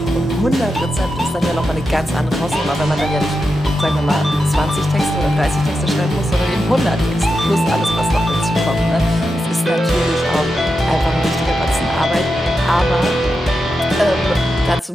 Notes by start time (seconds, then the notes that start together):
Already playing: E4
0.06 E1 E2 B2, kick, open hi-hat
0.29 B1 E2 B2, open hi-hat
0.51 E2 B2, snare, open hi-hat
0.74 E1 E2 B2 B5, open hi-hat
0.96 E1 E2 B2, kick, open hi-hat
1.19 E1 E2 B2 B5, snare, open hi-hat
1.41 E1 E2 B2, snare, open hi-hat
1.64 E2 B2, kick, open hi-hat
1.86 E1 E2 B2, kick, open hi-hat
2.08 B1 E2 B2, open hi-hat
2.31 F#1 E2 B2, snare, open hi-hat
2.52 G1 G2 D3 G3 B5, snare
2.65 snare
2.75 G1 G2 D3 G3, crash
2.97 G1 G2 D3 G5, open hi-hat
3.19 G1 G2 D3, snare, open hi-hat
3.42 G2 D3, kick, open hi-hat
3.64 G1 G2 D3 G3 B5, kick, open hi-hat
3.80 D6
3.87 D2 G2 D3, open hi-hat
3.95 B5
4.09 G2 D3 B5, snare, open hi-hat
4.25 D6
4.32 G1 G2 D3, open hi-hat
4.40 B5
4.53 G1 G2 D3 G3 B5, kick, open hi-hat
4.69 D6
4.76 G1 G2 D3, snare, open hi-hat
4.84 B5
4.98 G1 G2 D3 G5, snare, open hi-hat
5.21 G2 D3, kick, open hi-hat
5.43 G1 G2 D3 G3, kick, open hi-hat
5.56 snare
5.65 D2 G2 D3, open hi-hat
5.87 G2 D3, snare, open hi-hat
6.10 B1 G2 D3, open hi-hat
6.32 A1 A2 E3 A3, kick, open hi-hat
6.54 A1 A2 E3, open hi-hat
6.77 A1 A2 E3, snare, open hi-hat
6.99 A2 E3, kick, open hi-hat
7.21 A1 A2 E3 A3 A5, kick, open hi-hat
7.34 snare
7.38 D6
7.44 E2 A2 E3, open hi-hat
7.53 A5
7.66 A2 E3 A5, snare, open hi-hat
7.84 D6
7.88 A1 A2 E3, open hi-hat
7.98 A5
8.10 A1 A2 E3 A3 A5, kick, open hi-hat
8.27 D6
8.32 A1 A2 E3, snare, open hi-hat
8.43 A5
8.55 A1 A2 E3 E5, snare, open hi-hat
8.77 A2 E3, kick, open hi-hat
9.00 A1 A2 E3 A3, kick, open hi-hat
9.21 E2 A2 E3, open hi-hat
9.45 A2 E3
9.66 A2 E3 G4 B4
9.78 A4 C5
9.89 E1 E2 B2 E3 G4 B4, kick, crash
10.11 E1
10.23 A4 D5, snare
10.33 E1, snare, crash
10.55 E1 E2 B2 E3 B4 E5
10.67 kick
10.78 B1 E5 G5, kick, crash
11.00 B1, kick
11.22 E1 E2 B2 E3, snare, crash
11.45 E1 E5 G5, kick
11.67 E1 E2 B2 E3, kick, crash
11.91 E1
12.02 B4 E5
12.13 E1, snare, crash
12.34 E1 E2 B2 E3
12.46 B4 E5, kick
12.57 B1 G4 D5, kick, crash
12.79 B1 G4 B4, kick
13.00 E1 E2 B2 G4 B4, snare, crash
13.05 E3
13.23 E1, kick
13.46 E1 E2 B2 E3 G4 D5, kick, crash
13.70 E1
13.80 B4 E5
13.90 E1 G4 D5, snare, crash
14.13 E1 E2 B2 E3
14.24 A4 D5, kick
14.35 B1 B4 E5, kick, crash
14.57 B1, kick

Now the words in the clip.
und 100 Rezepte ist dann ja nochmal eine ganz andere Hausnummer, weil man dann ja nicht, sagen wir mal, 20 Texte oder 30 Texte schreiben muss, sondern eben 100 Texte plus alles, was noch dazu kommt. Ne? Das ist natürlich auch einfach ein richtiger Batzen Arbeit, aber ähm, dazu